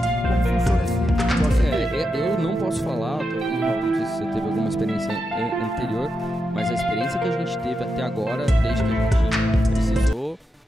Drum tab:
HH |x-----------------x-----x--------x--x-x-x-o-----|------------------------------------------------|------------------------------------------------|------------------------------------------------|
CP |---------------------------------x--x-----------|------------------------------------------------|------------------------------------------------|------------------------------------------------|
SD |------------------r--------------r--------------|------------------------------------------------|------------------------------------------------|------------------------------------------------|
BD |------------------o-----------o--------o--o-----|------------------------------------------------|------------------------------------------------|------------------------------------------------|

HH |------------------------------------------------|x-----------------x-----x--------x--x-----x--x--|
CP |------------------------------------------------|------------------------x-----------------------|
SD |------------------------------------------------|---------r--------r-----------------------------|
BD |------------------------------------------------|o-----------------o-----------o-----------o-----|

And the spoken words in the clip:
como funciona esse o negócio É, é, né? eu não posso falar, talvez É. Raul, não sei se você teve alguma experiência é, anterior, mas a experiência que a gente teve até agora, desde que a gente precisou,